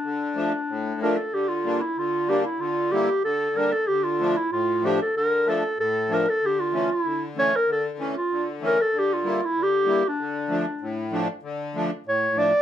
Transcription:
<<
  \new Staff \with { instrumentName = "Clarinet" } { \time 2/4 \key d \minor \tempo 4 = 95 d'4. bes'16 a'16 | g'16 f'8 e'16 f'8 g'16 e'16 | f'8 g'8 a'8 bes'16 a'16 | g'16 f'8 e'16 f'8 g'16 a'16 |
bes'8 a'8 a'8 bes'16 a'16 | g'16 f'8 e'8 r16 cis''16 bes'16 | a'16 r8 f'8 r16 bes'16 a'16 | g'16 f'8 e'16 g'8. d'16~ |
d'4. r8 | r4 cis''8 d''8 | }
  \new Staff \with { instrumentName = "Accordion" } { \clef bass \time 2/4 \key d \minor << { r8 <f a d'>16 r8. <f a d'>16 r16 | r8 <g bes d'>16 r8. <g bes d'>16 r16 | r8 <g bes e'>16 r8. <g bes d'>16 r16 | r8 <f a d'>16 r8. <f a d'>16 r16 |
r8 <f a d'>16 r8. <f a d'>16 r16 | r8 <e a cis'>16 r8. <e a cis'>16 r16 | r8 <e a cis'>16 r8. <e a cis'>16 r16 | r8 <g bes e'>16 r8. <g bes e'>16 r16 |
r8 <f a d'>16 r8. <f a d'>16 r16 | r8 <f a d'>16 r8. <f a d'>16 r16 | } \\ { d4 a,4 | d4 d4 | d4 d4 | d4 a,4 |
d4 a,4 | d4 d4 | d4 d4 | d4 d4 |
d4 a,4 | d4 a,4 | } >> }
>>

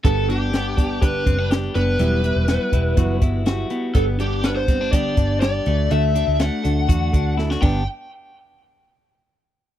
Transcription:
<<
  \new Staff \with { instrumentName = "Lead electric guitar" } { \time 4/4 \key g \major \tempo 4 = 123 a'8 g'4. b'4 r8 b'8~ | b'2~ b'8 r4. | a'8 g'8 b'16 c''8. d''4 d''4 | e''4 fis''2 r8 g''8 |
r1 | }
  \new Staff \with { instrumentName = "Clean electric guitar" } { \time 4/4 \key g \major b8 d'8 b8 d'8 g'8 c'16 d'16 g'8 b8 | g8 e'8 b8 e'8 fis'8 e'8 fis'8 b8 | b8 d'8 b8 c'16 d'16 g'8 d'8 g'8 a8 | a8 d'8 a8 d'8 fis'8 d'8 e'16 fis'16 <b d' g'>8 |
r1 | }
  \new Staff \with { instrumentName = "Steel-string acoustic guitar" } { \time 4/4 \key g \major <g, d g b d' g'>8 <g b d' g'>8 <g b d' g'>8 <g b d' g'>8 <g, d g b d' g'>8 <g b d' g'>8 <g b d' g'>8 <g b d' g'>8 | <e fis b e' g'>8 <b e' g'>8 <fis b e' g'>8 <b e' g'>8 <e fis b e' g'>8 <b e' g'>8 <fis b e' g'>8 <b e' g'>8 | <g, d g b d' g'>8 <g b d' g'>8 <g b d' g'>8 <g b d' g'>8 <g, d g b d' g'>8 <g b d'>8 <g b d' g'>8 <d' fis' a'>8 | <d a d' fis' a'>8 <d' fis' a'>8 <a d' fis' a'>8 <d' fis' a'>8 <d a d' fis' a'>8 <d' fis' a'>8 <a d' fis' a'>8 <g, d g b d' b'>8 |
r1 | }
  \new Staff \with { instrumentName = "Picked electric bass" } { \clef bass \time 4/4 \key g \major g,,2~ g,,8 fis,,4 fis,,8 | e,,8. e,,8 r16 e,,8 fis,,8 g,,4 r8 | g,,2~ g,,8 g,,4 d,8 | d,8. d,8 r16 d,8 e,8 d,4 g,,8 |
r1 | }
  \new DrumStaff \with { instrumentName = "Drums" } \drummode { \time 4/4 <hh bd>8 hh8 <hh sn>8 <hh bd>8 <hh bd>8 <hh bd>8 <hh sn>8 hh8 | hh8 hh8 <hh sn>8 <hh bd>8 <hh bd>8 <hh bd>8 <hh sn>8 hh8 | <hh bd>8 hh8 <hh sn>8 <hh bd>8 <hh bd>8 <hh bd>8 <hh sn>8 hh8 | hh8 hh8 <hh sn>8 <hh sn>8 <hh bd>8 <hh bd>8 sn16 sn16 <cymc bd>8 |
r4 r4 r4 r4 | }
>>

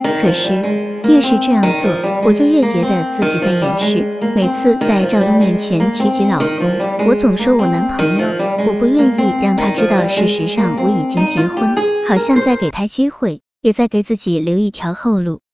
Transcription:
\new Staff \with { instrumentName = "Nylon-string guitar" } { \clef bass \time 4/4 \key c \minor \tempo 4 = 151 ees8 f8 g8 aes4 bes8 c'4 | ees8 f8 g8 aes4 bes8 c'4 | ees8 f8 g8 aes4 bes8 c'4 | ees8 f8 g8 aes4 bes8 c'4 |
ees8 f8 g8 aes4 bes8 c'4 | ees8 f8 g8 aes4 bes8 c'4 | ees8 f8 g8 aes4 bes8 c'4 | ees'8 f'8 g'8 aes'4 bes'8 c''4 | }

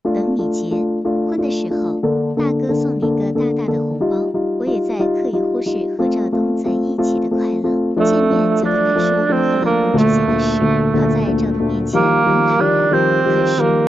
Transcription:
<<
  \new Staff \with { instrumentName = "Tenor saxophone" } { \time 6/8 \key d \phrygian \tempo 4. = 61 r2. | r2. | r2. | r2. |
a4 d'4 c'8 bes8 | a2~ a8 r8 | bes4 d'8 c'4 bes8 | }
  \new Staff \with { instrumentName = "Upright piano" } { \time 6/8 \key d \phrygian <a d' f'>8 <a d' f'>8 <a d' f'>8 <a d' f'>8 <a d' f'>8 <a d' f'>8 | <d bes d' a'>8 <d bes d' a'>8 <d bes d' a'>8 <d bes d' a'>8 <d bes d' a'>8 <d bes d' a'>8 | <g ees' f'>8 <g ees' f'>8 <g ees' f'>8 <g ees' f'>8 <g ees' f'>8 <g ees' f'>8 | <a c' f'>8 <a c' f'>8 <a c' f'>8 <a c' f'>8 <a c' f'>8 <a c' f'>8 |
<f a d'>8 <f a d'>8 <f a d'>8 <f a d'>8 <f a d'>8 <f a d'>8 | <d, bes, d a>8 <d, bes, d a>8 <d, bes, d a>8 <d, bes, d a>8 <d, bes, d a>8 <d, bes, d a>8 | <ees f g>8 <ees f g>8 <ees f g>8 <ees f g>8 <ees f g>8 <ees f g>8 | }
>>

